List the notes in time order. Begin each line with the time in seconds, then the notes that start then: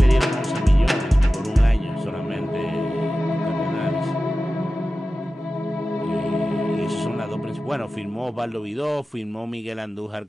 Already playing: C#3 E3 E4
0.00 F#3
0.11 closed hi-hat
0.21 clap, closed hi-hat
0.33 closed hi-hat
0.44 closed hi-hat
0.56 closed hi-hat
0.67 kick, closed hi-hat
0.89 clap, closed hi-hat
1.00 closed hi-hat
1.11 kick, closed hi-hat
1.23 closed hi-hat
1.34 closed hi-hat
1.45 closed hi-hat
1.56 kick, closed hi-hat
1.79 C#3 E3 G#3 E4
3.58 F#3
5.37 C#3 E3 G#3 E4